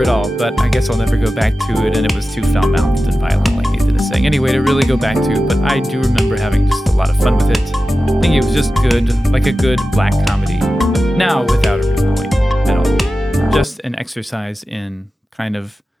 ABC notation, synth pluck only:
X:1
M:4/4
L:1/16
Q:"Swing 16ths" 1/4=88
K:Gm
V:1 name="Synth pluck"
G, z3 G2 D z4 D3 D G | B, z3 B, z D G, G,2 D C B, D, D G | G, z3 G2 D z4 D3 D G | B, z3 B, z D G, G, z G, D, D, F, G, B, |
G, z3 G2 D z4 D3 D G |]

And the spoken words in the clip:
at all. But I guess I'll never go back to it, and it was too foul mouthed and violent, like Nathan is saying. Anyway, to really go back to, but I do remember having just a lot of fun with it. I think it was just good, like a good black comedy. Now without a real point at all just an exercise in kind of